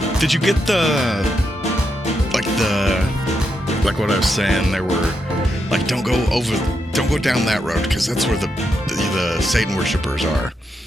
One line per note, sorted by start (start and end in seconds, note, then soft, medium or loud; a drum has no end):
0.00 0.13 A1 medium
0.00 2.97 A3 medium
0.00 0.53 C4 medium
0.00 0.10 C4 medium
0.00 0.53 D#4 medium
0.00 0.10 D#4 medium
0.00 0.10 F4 medium
0.00 0.12 A4 medium
0.00 0.11 A4 medium
0.00 0.56 D#5 medium
0.00 2.17 F5 medium
0.00 0.56 C6 medium
0.00 snare loud
0.00 closed hi-hat medium
0.00 tambourine soft
0.15 0.50 B1 loud
0.15 kick medium
0.15 clap loud
0.15 closed hi-hat medium
0.15 tambourine medium
0.41 0.51 C4 medium
0.41 0.51 D#4 medium
0.41 0.51 F4 medium
0.41 0.56 G4 medium
0.41 0.51 A4 medium
0.41 snare loud
0.41 closed hi-hat medium
0.41 tambourine soft
0.56 0.91 A#1 medium
0.56 1.19 A#2 medium
0.56 1.34 D4 medium
0.56 0.83 F4 medium
0.56 0.83 A4 loud
0.56 2.17 D5 medium
0.56 kick loud
0.56 closed hi-hat loud
0.56 tambourine medium
0.82 0.91 A#3 medium
0.82 0.92 D4 medium
0.82 0.92 F4 medium
0.82 1.38 F4 medium
0.82 0.92 A4 medium
0.82 1.39 A4 medium
0.82 1.39 C5 medium
0.82 snare loud
0.82 closed hi-hat medium
0.82 tambourine medium
0.97 1.32 F2 loud
0.97 clap medium
0.97 closed hi-hat medium
0.97 tambourine loud
1.23 1.32 A#3 medium
1.23 1.33 D4 medium
1.23 1.33 F4 medium
1.23 1.33 A4 medium
1.23 kick medium
1.23 snare loud
1.23 closed hi-hat medium
1.23 tambourine medium
1.37 1.73 F2 medium
1.37 1.65 F4 medium
1.37 1.65 A4 medium
1.37 1.65 D5 loud
1.37 kick loud
1.37 closed hi-hat medium
1.37 tambourine medium
1.64 1.73 A#3 medium
1.64 1.73 D4 medium
1.64 1.73 F4 medium
1.64 2.17 F4 medium
1.64 2.17 A4 medium
1.64 1.74 A#4 medium
1.64 2.03 D5 medium
1.64 snare loud
1.64 closed hi-hat medium
1.64 tambourine soft
1.78 2.13 C#2 loud
1.78 kick medium
1.78 clap medium
1.78 closed hi-hat medium
1.78 tambourine medium
2.04 2.14 A#3 medium
2.04 2.14 D4 medium
2.04 2.14 F4 medium
2.04 2.20 G4 medium
2.04 2.15 A#4 medium
2.04 snare loud
2.04 closed hi-hat medium
2.04 tambourine soft
2.19 2.54 C2 medium
2.19 2.83 C3 medium
2.19 2.98 C4 medium
2.19 2.60 F4 medium
2.19 2.60 A4 loud
2.19 3.00 C5 medium
2.19 3.00 F5 medium
2.19 5.42 C6 medium
2.19 kick loud
2.19 closed hi-hat medium
2.19 tambourine medium
2.45 2.55 A3 medium
2.45 2.55 C4 medium
2.45 2.55 F4 medium
2.45 2.55 A4 medium
2.45 snare loud
2.45 closed hi-hat medium
2.45 tambourine medium
2.60 2.95 C2 medium
2.60 2.99 F4 medium
2.60 2.99 A4 medium
2.60 3.02 C5 loud
2.60 clap loud
2.60 closed hi-hat medium
2.60 tambourine medium
2.85 2.95 A3 medium
2.85 2.95 C4 medium
2.85 2.96 F4 medium
2.85 2.96 C5 medium
2.85 kick medium
2.85 snare loud
2.85 closed hi-hat medium
2.85 tambourine medium
3.01 3.23 C2 loud
3.01 3.64 C3 medium
3.01 3.68 E4 medium
3.01 3.42 G4 medium
3.01 3.82 A#4 medium
3.01 3.40 A#4 medium
3.01 5.43 E5 medium
3.01 3.82 G5 medium
3.01 kick loud
3.01 closed hi-hat medium
3.01 tambourine medium
3.26 3.39 D2 medium
3.26 3.36 C4 medium
3.26 3.36 E4 medium
3.26 3.36 G4 medium
3.26 3.36 A#4 medium
3.26 snare loud
3.26 closed hi-hat medium
3.26 tambourine soft
3.41 3.76 F#1 medium
3.41 3.69 G4 medium
3.41 kick medium
3.41 clap medium
3.41 closed hi-hat medium
3.41 tambourine medium
3.67 3.77 C4 medium
3.67 5.01 C4 medium
3.67 3.77 E4 medium
3.67 5.01 E4 medium
3.67 3.77 G4 medium
3.67 5.05 A4 medium
3.67 3.77 A#4 medium
3.67 snare loud
3.67 closed hi-hat medium
3.67 tambourine soft
3.82 4.17 F1 loud
3.82 5.43 A4 medium
3.82 5.44 C5 medium
3.82 kick loud
3.82 closed hi-hat loud
3.82 tambourine medium
4.08 4.17 C4 medium
4.08 4.18 E4 medium
4.08 4.18 F4 medium
4.08 4.18 A4 medium
4.08 snare loud
4.08 closed hi-hat medium
4.08 tambourine medium
4.23 4.58 C2 medium
4.23 kick medium
4.23 clap medium
4.23 closed hi-hat medium
4.23 tambourine loud
4.48 4.58 C4 medium
4.48 4.58 E4 medium
4.48 4.58 F4 medium
4.48 4.58 A4 medium
4.48 kick medium
4.48 snare loud
4.48 closed hi-hat medium
4.48 tambourine medium
4.63 4.86 A1 medium
4.63 kick loud
4.63 closed hi-hat medium
4.63 tambourine medium
4.88 5.03 A#1 medium
4.88 4.98 C4 medium
4.88 4.99 E4 medium
4.88 4.99 F4 medium
4.88 4.99 A4 medium
4.88 snare loud
4.88 closed hi-hat medium
4.88 tambourine soft
5.04 5.39 F#1 loud
5.04 kick medium
5.04 snare medium
5.04 clap medium
5.04 tambourine medium
5.29 5.39 C4 medium
5.29 5.39 E4 medium
5.29 5.40 F4 medium
5.29 5.40 A4 loud
5.29 mid tom medium
5.29 tambourine soft
5.37 floor tom medium
5.45 5.80 F1 medium
5.45 6.09 G3 medium
5.45 6.09 A3 soft
5.45 6.09 E4 medium
5.45 8.69 E4 medium
5.45 8.69 A4 medium
5.45 8.69 C5 medium
5.45 8.69 E5 medium
5.45 kick loud
5.45 crash medium
5.71 5.80 C4 medium
5.71 5.80 E4 medium
5.71 5.81 F4 medium
5.71 5.81 A4 medium
5.71 snare loud
5.71 closed hi-hat medium
5.85 6.08 A1 medium
5.85 closed hi-hat medium
6.12 6.25 A#1 medium
6.12 6.21 C4 medium
6.12 6.21 E4 medium
6.12 6.21 F4 medium
6.12 6.22 G4 loud
6.12 kick medium
6.12 snare medium
6.12 closed hi-hat medium
6.26 6.62 C2 medium
6.26 kick loud
6.26 closed hi-hat medium
6.52 6.57 C4 medium
6.52 6.57 E4 medium
6.52 6.58 F4 medium
6.52 6.58 G4 medium
6.52 snare loud
6.52 closed hi-hat medium
6.59 6.71 C4 medium
6.59 6.71 E4 medium
6.59 6.71 F4 medium
6.59 6.71 A4 medium
6.67 7.02 E2 medium
6.67 kick medium
6.67 closed hi-hat medium
6.93 7.03 C4 medium
6.93 7.03 E4 medium
6.93 7.03 F4 medium
6.93 7.03 C5 medium
6.93 snare loud
6.93 closed hi-hat medium
7.08 7.43 F1 medium
7.08 7.72 G3 medium
7.08 7.72 A3 soft
7.08 7.72 E4 medium
7.08 kick loud
7.08 closed hi-hat medium
7.34 7.44 C4 medium
7.34 7.44 E4 medium
7.34 7.44 F4 medium
7.34 7.44 G4 medium
7.34 snare loud
7.34 closed hi-hat medium
7.49 7.72 A1 medium
7.49 closed hi-hat medium
7.74 7.88 D2 medium
7.74 7.84 C4 medium
7.74 7.84 E4 medium
7.74 7.85 F4 medium
7.74 7.85 C5 medium
7.74 kick medium
7.74 snare loud
7.74 closed hi-hat medium
7.90 8.25 C2 medium
7.90 kick medium
7.90 closed hi-hat medium
8.15 8.20 C4 medium
8.15 8.68 C4 medium
8.15 8.20 E4 medium
8.15 8.69 E4 medium
8.15 8.21 F4 medium
8.15 8.21 G4 medium
8.15 8.55 A4 loud
8.15 snare loud
8.15 closed hi-hat medium
8.23 8.34 C4 medium
8.23 8.34 E4 medium
8.23 8.34 F4 medium
8.23 8.35 A4 medium
8.30 8.53 G1 medium
8.30 8.56 F5 medium
8.30 kick medium
8.30 closed hi-hat medium
8.57 8.70 F#1 medium
8.57 8.71 A#4 medium
8.57 8.96 E5 medium
8.57 snare medium
8.57 closed hi-hat medium
8.72 8.94 F1 medium
8.72 9.50 A4 medium
8.72 10.33 C5 medium
8.72 9.39 C5 loud
8.72 10.49 F5 medium
8.72 10.49 A5 medium
8.72 10.49 D6 medium
8.72 kick loud
8.72 closed hi-hat medium
8.97 9.11 C2 medium
8.97 9.07 C4 medium
8.97 9.07 D4 medium
8.97 9.07 F4 medium
8.97 9.07 A4 medium
8.97 snare loud
8.97 closed hi-hat medium
9.12 9.47 A#1 medium
9.12 closed hi-hat medium
9.38 9.48 C4 medium
9.38 9.48 D4 medium
9.38 9.48 F4 medium
9.38 9.48 G4 medium
9.38 9.53 C5 loud
9.38 kick medium
9.38 snare medium
9.38 closed hi-hat medium
9.53 9.88 C2 medium
9.53 9.93 C4 medium
9.53 9.93 D4 medium
9.53 9.80 A4 loud
9.53 kick medium
9.53 closed hi-hat medium
9.79 9.89 C4 medium
9.79 9.89 D4 medium
9.79 9.89 F4 medium
9.79 9.94 G4 medium
9.79 9.89 C5 medium
9.79 snare loud
9.79 closed hi-hat medium
9.94 10.35 D2 medium
9.94 10.32 C4 medium
9.94 10.32 D4 medium
9.94 10.33 A4 medium
9.94 kick medium
9.94 closed hi-hat medium
10.19 10.30 C4 medium
10.19 10.30 D4 medium
10.19 10.30 F4 medium
10.19 10.30 A4 medium
10.19 snare loud
10.19 closed hi-hat medium
10.35 10.49 A#1 medium
10.35 10.49 A#2 medium
10.35 10.49 A#3 medium
10.35 10.49 D4 medium
10.35 10.49 F4 medium
10.35 10.49 A#4 medium
10.35 kick loud
10.35 closed hi-hat medium